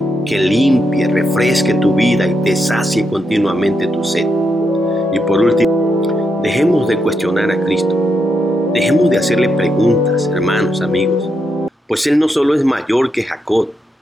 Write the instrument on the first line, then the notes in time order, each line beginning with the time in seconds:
french horn
Already playing: D3 F#3 B3 E4
0.28 F#3 B3 D4
3.22 E3 G3 B3 G4
4.17 E4
4.68 C#5
5.18 G3 B4
5.84 A4
6.19 G4
6.86 A4
7.17 E3 F#3 C#4 A#4
7.67 F#3
8.18 G3
8.69 F#3 D5
9.19 D3 F#3 B3 C#5
9.87 B4
10.20 F#3 A4
10.88 B4
11.20 E3 G3 C4 G4